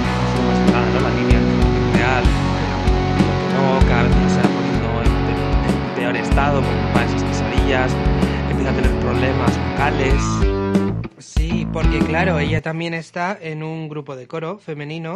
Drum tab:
CC |x-------------x-|----------------|----------------|----------------|
RD |--x-x-x-x-x-x---|--x-x-x-x-x-x-x-|----------------|----------------|
HH |----------------|----------------|x-x-x-x-x-x-x-x-|x-x-x-x-x-x-x-x-|
SD |----o----o--o---|----o----o--o---|----oo----o-o---|----o-------o---|
BD |--------o-o---o-|--o-----o-o-----|o--o----o-------|o--o----o-------|

CC |x---------------|
RD |----------------|
HH |----x---x---x---|
SD |----o-------o---|
BD |o-o-----o--o----|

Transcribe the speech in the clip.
haciendo más delgada, ¿no? La línea entre lo que es real Y lo que no. y lo que no, cada vez ya se va poniendo en, pe- de- en peor estado por culpa de esas pesadillas, empieza a tener problemas vocales. Sí, porque claro, ella también está en un grupo de coro femenino.